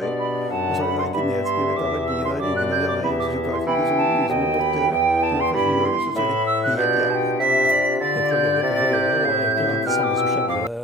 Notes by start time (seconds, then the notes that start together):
Already playing: B2 B3 D4 G4 D5
0.18 B5
0.47 D4 A4 F#5 A5
0.51 F#2
0.81 B5
0.98 C6
1.11 G2 B3 D4 G4 E5 B5
1.15 G2
1.44 C6
1.76 E2 D6
2.07 E6
2.24 C6
2.39 F#2 D5 D6
2.56 F#6
2.71 G6
2.88 D6
2.98 B3 E4 G4
3.03 E2 E5 B5
3.19 D6
3.52 C6
3.66 E3 G5 B5
3.97 A5
4.24 B3 F#4 B4
4.29 D#2 D#5 G5
4.60 B5
4.87 B3 E4 B4
4.91 E2 G5
5.23 A5
5.40 C6
5.54 G2 B5
5.85 C6
6.15 A2 E5 B5
6.46 E6
6.63 F#6
6.72 D4 F4 G4
6.77 B2 D5 G6
7.10 A5
7.14 G5
7.39 C3 E5 B6
7.71 D5
7.99 D3 D5 A6
8.31 G6
8.59 C3 C4 E4 G4 A6
8.93 G6
9.25 A2 F5
9.29 E5
9.55 E5
9.86 B2 G5 F6
10.03 D6
10.17 E6
10.44 C4 F4 A4
10.48 F2 F5 D6
10.63 E6